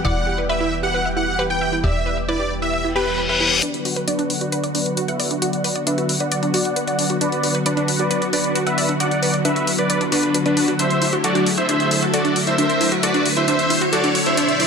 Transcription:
Already playing: E3 G3 B3 G4
0.05 E1 E4 D5 F#5
0.27 G4
0.38 B4
0.49 B4 E5
0.61 E4
0.83 G4 F#5
0.94 B4
1.05 E5
1.17 E4 F#5
1.39 G4 B4
1.50 G5
1.61 E5
1.72 E4
1.84 E1 G4 D5 E5
2.06 B4
2.17 E5
2.28 E4 B4 D5
2.40 G4
2.62 B4 E5
2.73 E5, reverse cymbal
2.85 E4
2.96 G4 B4
3.18 B4
3.29 B4 E5
3.40 E4
3.52 G4
3.63 D3 F#3 B3 D4 F#4 B4 D5, closed hi-hat, riser
3.74 closed hi-hat
3.85 F#4, open hi-hat
3.96 B4, closed hi-hat
4.07 D4 B4 D5, closed hi-hat
4.19 D4, closed hi-hat
4.30 open hi-hat
4.41 F#4 B4 D5, closed hi-hat
4.52 B4, closed hi-hat
4.64 D5, closed hi-hat
4.75 D4 B4 D5, open hi-hat
4.86 closed hi-hat
4.97 F#4, closed hi-hat
5.08 B4 E5 F#5, closed hi-hat
5.20 D5, open hi-hat
5.31 D4, closed hi-hat
5.42 F#4 D5 F#5, closed hi-hat
5.53 closed hi-hat
5.64 B4, open hi-hat
5.76 D5, closed hi-hat
5.87 D4 B4 E5, closed hi-hat
5.98 F#4, closed hi-hat
6.09 open hi-hat
6.20 B4 D5 F#5, closed hi-hat
6.32 D5, closed hi-hat
6.43 D4, closed hi-hat
6.54 F#4 D5 F#5, open hi-hat
6.65 closed hi-hat
6.76 B4, closed hi-hat
6.87 D5 F#5, closed hi-hat
6.99 D4, open hi-hat
7.10 F#4, closed hi-hat
7.21 D4 B4 D5, closed hi-hat
7.32 closed hi-hat
7.43 F#4, open hi-hat
7.55 B4, closed hi-hat
7.66 D4 B4 D5, closed hi-hat
7.77 D4, closed hi-hat
7.88 open hi-hat
7.99 F#4 B4 D5, closed hi-hat
8.11 B4, closed hi-hat
8.22 D5, closed hi-hat
8.33 D4 B4 D5, open hi-hat
8.44 closed hi-hat
8.55 F#4, closed hi-hat
8.67 B4 E5 F#5, closed hi-hat
8.78 D5, open hi-hat
8.89 D4, closed hi-hat
9.00 F#4 D5 F#5, closed hi-hat
9.11 closed hi-hat
9.22 B4, open hi-hat
9.34 D5, closed hi-hat
9.45 D4 B4 E5, closed hi-hat
9.56 F#4, closed hi-hat
9.67 open hi-hat
9.78 B4 D5, closed hi-hat
9.90 D5, closed hi-hat
10.01 D4, closed hi-hat
10.12 D4 F#4 B4, open hi-hat
10.23 closed hi-hat
10.34 B4, closed hi-hat
10.46 D4 B4 D5, closed hi-hat
10.57 D4, open hi-hat
10.68 F#4, closed hi-hat
10.79 A3 D4 E4 C5 E5, closed hi-hat
10.90 closed hi-hat
11.02 E4, open hi-hat
11.13 F#4, closed hi-hat
11.24 F#4 A4 D5, closed hi-hat
11.35 D4, closed hi-hat
11.46 open hi-hat
11.57 E4 C5 E5, closed hi-hat
11.69 D4 C5 E5, closed hi-hat
11.80 closed hi-hat
11.91 E4, open hi-hat
12.02 F#4, closed hi-hat
12.14 F#4 A4 D5, closed hi-hat
12.25 D4, closed hi-hat
12.36 open hi-hat
12.47 E4 C5 E5, closed hi-hat
12.58 D4 C5 E5, closed hi-hat
12.70 closed hi-hat
12.81 E4, open hi-hat
12.92 F#4, closed hi-hat
13.03 F#4 A4 D5, closed hi-hat
13.14 D4, closed hi-hat
13.26 open hi-hat
13.37 E4 C5 E5, closed hi-hat
13.48 D4 C5 E5, closed hi-hat
13.59 closed hi-hat
13.70 E4, open hi-hat
13.81 F#4, closed hi-hat
13.93 F#4 A4 D5, closed hi-hat
14.04 D4, closed hi-hat
14.15 open hi-hat
14.26 E4 C5 E5, closed hi-hat
14.37 B2 D4 C5 E5, closed hi-hat
14.49 closed hi-hat
14.60 E4, open hi-hat

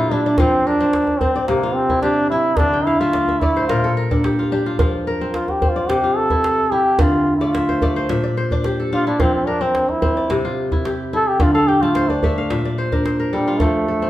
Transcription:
Already playing: A#2 D4 E4 G4 A4 A#4 C5
0.00 F4
0.11 D4 E4, djembe slap
0.26 D4
0.38 F3 C4 F4, djembe slap, djembe tone, djembe bass
0.65 D4 A#4, djembe slap
0.81 C4
0.93 djembe slap
1.07 djembe slap, djembe tone
1.20 C4, djembe bass
1.36 D5
1.47 C3 A#3, djembe slap
1.63 F4
1.74 C4
1.89 E4, djembe bass
2.02 D4 G4, djembe slap
2.30 E4, djembe slap
2.57 D3 D4, djembe slap, djembe tone, djembe bass
2.73 G5
2.85 E4 F5
3.00 A3 F4 E5, djembe slap
3.13 D5, djembe slap
3.28 E5, djembe tone
3.40 A3 E4 D5, djembe slap, djembe bass
3.57 C5
3.68 A#2 F4 A#4, djembe slap
3.84 A4, djembe slap
3.97 A#4
4.11 D4 A4, djembe tone, djembe bass
4.24 G4, djembe slap
4.39 F4, djembe slap
4.52 D4 G4, djembe slap
4.66 F4, djembe slap
4.79 F3 F4, djembe slap, djembe tone, djembe bass
5.06 A#4, djembe slap
5.21 C4
5.33 F4, djembe slap
5.48 G4, djembe slap, djembe tone
5.62 C4, djembe bass
5.69 F4
5.76 D5
5.89 C3 G4, djembe slap
6.04 F4
6.16 A4
6.30 E4, djembe tone, djembe bass
6.44 djembe slap
6.72 E4 G4, djembe slap
6.99 D3 F4, djembe slap, djembe tone, djembe bass
7.27 djembe slap
7.37 F4
7.41 A3 D5
7.55 E5, djembe slap
7.69 C5, djembe slap, djembe tone
7.82 A3 D5, djembe bass
7.96 C5
8.09 A#2 E5, djembe slap
8.24 D5
8.37 C5
8.51 D4 D5, djembe tone, djembe bass
8.64 G4, djembe slap
8.80 A4
8.92 D4 F4, djembe slap
9.07 D4 E4
9.20 F3 C4 F4, djembe slap, djembe tone, djembe bass
9.35 C4
9.47 D4 A#4
9.61 C4
9.75 djembe slap
9.89 E4, djembe slap, djembe tone
10.02 C4, djembe bass
10.17 D5
10.30 C3, djembe slap
10.45 F4
10.72 E4, djembe tone, djembe bass
10.85 G4, djembe slap
11.13 E4 A4, djembe slap
11.28 G4
11.40 D3 F4, djembe slap, djembe tone, djembe bass
11.54 A4 F5
11.67 G4 G5
11.82 A3 F4 A5
11.95 C5, djembe slap
12.09 D4 D5, djembe slap, djembe tone
12.23 A3 E5, djembe bass
12.38 F5
12.50 A#2 E5, djembe slap
12.65 D5, djembe slap
12.78 C5
12.92 D4 A#4, djembe slap, djembe tone, djembe bass
13.05 C5, djembe slap
13.20 A#4
13.33 G3 D4 A4, djembe slap
13.47 F4
13.59 F3 A3 A4, djembe slap, djembe tone, djembe bass
13.87 A4, djembe slap
14.02 C4

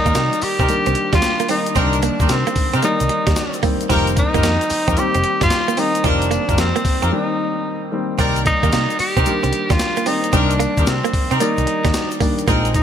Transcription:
Already playing: D#3 G3 A#3 D#4 D5
0.06 D#2 A#3 C4 D#4 G4 A#4, kick, closed hi-hat, shaker
0.15 C3 A#3, snare, closed hi-hat, tambourine, shaker
0.33 closed hi-hat, shaker
0.41 G4, muted clean electric guitar stroke, muted picked electric bass stroke, open hi-hat, tambourine
0.59 C3 C4 D#4 G4 A#4, kick, closed hi-hat, shaker
0.68 D#3 G3 A#3 D4, closed hi-hat, tambourine, shaker
0.86 C2 C4, closed hi-hat, shaker
0.95 muted clean electric guitar stroke, closed hi-hat
1.13 D#2 G3 F4, kick, snare, closed hi-hat, shaker
1.22 muted clean electric guitar stroke, snare, closed hi-hat, tambourine, shaker
1.40 A#3, closed hi-hat, shaker
1.48 D#3 G3 A#3 C4 D#4, open hi-hat, tambourine
1.66 closed hi-hat, shaker
1.75 C2 D3 G3 A#3 C4 D4 D#4 G4 A#4, kick, closed hi-hat, tambourine, shaker
1.82 D#3
1.93 closed hi-hat, shaker
2.02 A#3, closed hi-hat, tambourine, shaker
2.20 D#2 C4 D#4 G4 A#4, muted clean electric guitar stroke, kick, closed hi-hat, shaker
2.29 C3 C4, snare, closed hi-hat, tambourine, shaker
2.47 A#3, closed hi-hat, shaker
2.56 muted clean electric guitar stroke, muted picked electric bass stroke, kick, open hi-hat, tambourine
2.73 C3 C4 D#4 G4 A#4, closed hi-hat, shaker
2.82 D#3 G3 A#3 D#4 D5, closed hi-hat, tambourine, shaker
3.00 C2, closed hi-hat, shaker
3.09 muted clean electric guitar stroke, closed hi-hat
3.27 D#2 G3, kick, snare, closed hi-hat, shaker
3.36 snare, closed hi-hat, tambourine, shaker
3.54 closed hi-hat, shaker
3.63 D#3 G3 A#3 C4, kick, open hi-hat, tambourine
3.81 closed hi-hat, shaker
3.90 F1 D#3 G3 A#3 C4 D#4 F4 G4 A#4, kick, closed hi-hat, tambourine, shaker
4.07 closed hi-hat, shaker
4.16 D#4, muted clean electric guitar stroke, kick, closed hi-hat, tambourine, shaker
4.34 G1 A#3 D#4 F4 G4 A#4, kick, closed hi-hat, shaker
4.43 F2 A#3, snare, closed hi-hat, tambourine, shaker
4.61 closed hi-hat, shaker
4.70 muted clean electric guitar stroke, muted picked electric bass stroke, open hi-hat, tambourine
4.88 F2 C4 D#4 F4 G4 A#4, kick, closed hi-hat, shaker
4.97 D#3 G3 A#3 C4 G4, closed hi-hat, tambourine, shaker
5.14 F1 C4, closed hi-hat, shaker
5.24 muted clean electric guitar stroke, closed hi-hat
5.41 G1 G3 F4, kick, snare, closed hi-hat, shaker
5.50 muted clean electric guitar stroke, snare, closed hi-hat, tambourine, shaker
5.68 A#3, closed hi-hat, shaker
5.77 D#3 G3 A#3 C4 D#4, open hi-hat, tambourine
5.95 closed hi-hat, shaker
6.04 F1 D#3 G3 A#3 C4 D4 D#4 F4 G4 A#4, kick, closed hi-hat, tambourine, shaker
6.22 closed hi-hat, shaker
6.31 A#3, closed hi-hat, tambourine, shaker
6.49 G1 D#4 F4 G4 A#4, muted clean electric guitar stroke, kick, closed hi-hat, shaker
6.58 F2 C4, snare, closed hi-hat, tambourine, shaker
6.76 A#3, closed hi-hat, shaker
6.85 muted clean electric guitar stroke, muted picked electric bass stroke, kick, open hi-hat, tambourine
7.02 F2 C4 D#4 F4 G4 A#4, closed hi-hat, shaker
7.11 D#3 G3 A#3 C4 D#4
7.92 D#3 G3 A#3 C4
8.19 C2 D#3 G3 A#3 C4 D#4 G4 A#4 D5, kick, closed hi-hat, tambourine, shaker
8.36 closed hi-hat, shaker
8.45 D#4, muted clean electric guitar stroke, kick, closed hi-hat, tambourine, shaker
8.63 D#2 A#3 C4 D#4 G4 A#4, kick, closed hi-hat, shaker
8.72 C3 A#3, snare, closed hi-hat, tambourine, shaker
8.90 closed hi-hat, shaker
8.99 G4, muted clean electric guitar stroke, muted picked electric bass stroke, open hi-hat, tambourine
9.16 C3 C4 D#4 G4 A#4, kick, closed hi-hat, shaker
9.26 D#3 G3 A#3 D4, closed hi-hat, tambourine, shaker
9.43 C2 C4, closed hi-hat, shaker
9.52 muted clean electric guitar stroke, closed hi-hat
9.70 D#2 G3 F4, kick, snare, closed hi-hat, shaker
9.79 muted clean electric guitar stroke, snare, closed hi-hat, tambourine, shaker
9.96 A#3, closed hi-hat, shaker
10.06 D#3 G3 A#3 C4 D#4, open hi-hat, tambourine
10.24 closed hi-hat, shaker
10.33 C2 D#3 G3 A#3 C4 D4 D#4 G4 A#4, kick, closed hi-hat, tambourine, shaker
10.51 closed hi-hat, shaker
10.60 A#3, closed hi-hat, tambourine, shaker
10.77 D#2 C4 D#4 G4 A#4, muted clean electric guitar stroke, kick, closed hi-hat, shaker
10.87 C3 C4, snare, closed hi-hat, tambourine, shaker
11.04 A#3, closed hi-hat, shaker
11.13 muted picked electric bass stroke, muted clean electric guitar stroke, kick, open hi-hat, tambourine
11.31 C3 C4 D#4 G4 A#4, closed hi-hat, shaker
11.40 D#3 G3 A#3 D#4 D5, closed hi-hat, tambourine, shaker
11.58 C2, closed hi-hat, shaker
11.67 muted clean electric guitar stroke, closed hi-hat
11.85 D#2 G3, kick, snare, closed hi-hat, shaker
11.94 snare, closed hi-hat, tambourine, shaker
12.11 closed hi-hat, shaker
12.20 D#3 G3 A#3 D4, kick, open hi-hat, tambourine
12.38 closed hi-hat, shaker
12.47 A#1 F3 G#3 A#3 C4 D#4 G#4 A#4, kick, closed hi-hat, tambourine, shaker
12.65 closed hi-hat, shaker
12.74 D#4, muted clean electric guitar stroke, kick, closed hi-hat, tambourine, shaker

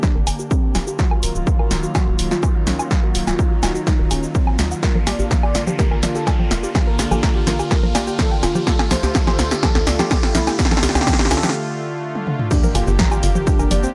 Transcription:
Already playing: D3 A#3 D4 G4, riser
0.03 D4 G4, kick, snare, shaker
0.15 G1 A#4
0.27 G1 A#3 D5, open hi-hat, low woodblock, shaker
0.39 G4, shaker
0.51 C4 A4, kick, shaker
0.63 G5
0.75 F1 F4, snare, open hi-hat, low woodblock, shaker
0.87 G4, shaker
0.99 D#3 F#3 F4 F#4, kick, snare, shaker
1.11 A#4, low woodblock
1.23 D#1 F#4 A#4, open hi-hat, shaker
1.35 D#1 D#3 F#3 F4 F#4, shaker
1.47 A#5, kick, shaker
1.59 F#4 A#4, low woodblock
1.71 D#1 F4, snare, open hi-hat, shaker
1.83 F#4, shaker
1.95 F#4, kick, snare, low woodblock, shaker
2.07 D#1 A#4
2.19 D#1 D#3 F#3 F4 C#5, open hi-hat, shaker
2.31 F4 F#4, snare, shaker
2.43 G#4, kick, low woodblock, shaker
2.55 F#5
2.67 C#2 C#4 F4, snare, open hi-hat, shaker
2.79 F#4, low woodblock, shaker
2.91 D#3 F#3 D#4 F4 F#4, kick, snare, shaker
3.03 F#4 A#4
3.15 D#1 F#4, open hi-hat, shaker
3.27 D#1 D#3 F#3 F4 F#4, snare, low woodblock, shaker
3.39 A#5, kick, shaker
3.51 F#4
3.63 D#1 F4 F#4, snare, open hi-hat, low woodblock, shaker
3.75 F#4, shaker
3.87 D#4 F#4, kick, snare, shaker
3.99 D#1 A#4
4.11 D#1 C#4 G#4, open hi-hat, low woodblock, shaker
4.23 A#4, shaker
4.35 C4 C#5, kick, shaker
4.47 A#5, low woodblock
4.59 D#2 F#4, snare, open hi-hat, shaker
4.71 F#5, shaker
4.83 D3 A#3 D4 F4 G4 A#4, kick, snare, shaker
4.95 A#4, low conga
5.07 A#1 G4 D5, snare, open hi-hat, low woodblock, shaker
5.19 A#1 D3 A#3 F4 G4, shaker
5.31 A#5, kick, snare, low conga, shaker
5.43 G4 D5, low woodblock
5.55 A#1 F4, snare, open hi-hat, shaker
5.67 G4, low conga, shaker
5.79 G4 A#4, kick, snare, shaker
5.91 A#1 A#4, low woodblock
6.03 A#1 D3 A#3 F4 D5, snare, open hi-hat, low conga, shaker
6.15 G4 A4, shaker
6.27 kick, snare, low woodblock, shaker
6.39 G5, low conga
6.51 F1 F4, snare, open hi-hat, shaker
6.63 G4, shaker
6.75 D3 A#3 F4, kick, snare, low conga, low woodblock, shaker
6.87 A#4
6.99 A#1 G4, snare, open hi-hat, shaker
7.11 A#1 D3 A#3 F4 G4 A4, low conga, low woodblock, shaker
7.23 A#5, kick, snare, shaker
7.35 G4
7.47 A#1 F4 A#4, snare, open hi-hat, low conga, shaker
7.59 G4, low woodblock, shaker
7.71 G4 A#4, kick, snare, shaker
7.83 A#1 A#4, low conga
7.95 A#1 G4 D5, snare, open hi-hat, low woodblock, shaker
8.07 G4, shaker
8.19 A4, kick, snare, low conga, shaker
8.31 G5
8.43 F1 F4, snare, open hi-hat, low woodblock, shaker
8.55 G4, low conga, shaker
8.67 D3 A3 F4 G4 A4, kick, snare, shaker
8.79 A4, snare, low woodblock
8.91 D2 G4 C5, snare, open hi-hat, low conga, shaker
9.03 D2 D3 A3 F4 G4, snare, shaker
9.15 A5, kick, snare, shaker
9.27 G4 C5, snare, low conga, low woodblock
9.39 D2 F4, snare, open hi-hat, shaker
9.51 G4, snare, shaker
9.63 G4 A4, kick, snare, low conga, low woodblock, shaker
9.75 D2 A4, snare
9.87 D2 D3 A3 F4 D5, snare, open hi-hat, shaker
9.99 G4, snare, low conga, shaker
10.11 A4, kick, snare, low woodblock, shaker
10.23 G5, snare
10.35 C2 E4 F4, snare, open hi-hat, low conga, shaker
10.47 G4, snare, low woodblock, shaker
10.59 D3 A3 F4 G4, kick, snare, shaker
10.65 snare
10.71 A4, snare, low conga
10.77 snare
10.83 D2 G4, snare, open hi-hat, shaker
10.89 snare
10.95 D2 D3 A3 F4 G4, snare, low woodblock, shaker
11.01 snare
11.07 A5, kick, snare, low conga, shaker
11.13 snare
11.19 G4, snare
11.25 snare
11.31 D2 F4 A4, snare, open hi-hat, low woodblock, shaker
11.37 snare
11.43 G4, snare, low conga, shaker
11.49 snare
12.15 high tom
12.27 mid tom
12.39 mid tom
12.51 D3 A#3 D4 G4, kick, crash, ride, impact, shaker
12.63 A#4, low conga, shaker
12.75 G1 F4 G4, open hi-hat, ride, low woodblock, shaker
12.87 G1 D3 A#3 G4, snare, shaker
12.99 A#5, kick, snare, ride, low conga, shaker
13.11 F4 G4, low woodblock, shaker
13.23 G1 F4, open hi-hat, ride, shaker
13.35 G4, low conga, shaker
13.47 D4 G4, kick, ride, shaker
13.59 G1 A#4, low woodblock, shaker
13.71 G1 D3 A#3 G4 D5, open hi-hat, ride, low conga, shaker
13.83 C4 G4, shaker

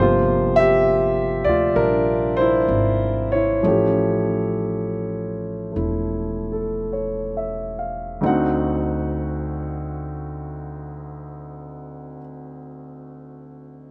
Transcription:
Already playing: G1 C3 F3 A#3
0.00 F4 G4 C5
0.56 G4 E5
1.44 D2 D5
1.49 F4
1.74 A#1 G3 D4 A#4
1.81 D4
2.37 E4 C5
2.68 G#1
3.32 E4 C#5
3.63 A1 F3 A3 C#4
3.68 G4
5.72 E1 A3 E4
6.52 A4
6.93 C#5
7.37 E5
7.79 F5
8.21 D2 D3 C4 D#4 F#4
8.26 F#5

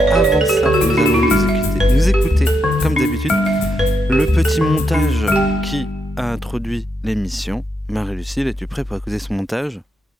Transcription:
Already playing: G1
0.00 B4
0.07 C#5
0.15 G4 D5
0.24 C#5, shaker
0.32 D2 B4
0.41 A4
0.48 G4, shaker
0.57 A4
0.66 D3 G4
0.73 F#4, shaker
0.81 D2 E4, shaker
0.90 F#4
0.97 D4 G4
1.06 F#4, shaker
1.14 E4, shaker
1.23 D4
1.30 G1 G3, shaker
1.47 E5, shaker
1.63 G1, shaker
1.80 G1 B4
1.89 shaker
2.14 G4
2.21 shaker
2.30 D2
2.46 A4, shaker
2.64 D3
2.72 shaker
2.80 D2, shaker
2.96 D4
3.05 shaker
3.12 shaker
3.29 G1 G3, shaker
3.45 E5, shaker
3.53 shaker
3.61 G1, shaker
3.79 G1 B4
3.86 shaker
4.12 G4
4.20 shaker
4.27 D2, shaker
4.44 A4, shaker
4.61 D3
4.78 D2, shaker
4.94 D4
5.02 shaker
5.11 shaker
5.27 G1 G3, shaker
5.32 G4
5.36 G5

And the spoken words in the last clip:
Avant ça, nous allons nous, exécuter, nous écouter, comme d'habitude, le petit montage qui a introduit l'émission. Marie-Lucille, es-tu prêt pour écouter ce montage?